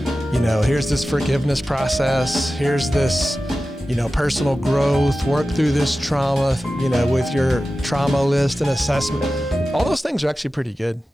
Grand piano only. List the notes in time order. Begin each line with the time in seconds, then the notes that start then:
0.05 A#4
0.35 D5
1.80 D#5
2.08 G5
2.65 F5
2.94 D#5
3.22 D5
4.66 D#5
4.94 G5
6.36 G#5
6.64 C6
6.92 D#5
7.21 G5
8.64 G#5
8.94 C6
9.21 C5
9.51 D#5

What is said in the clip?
You know, here's this forgiveness process. Here's this, you know, personal growth. Work through this trauma, you know, with your trauma list and assessment. All those things are actually pretty good.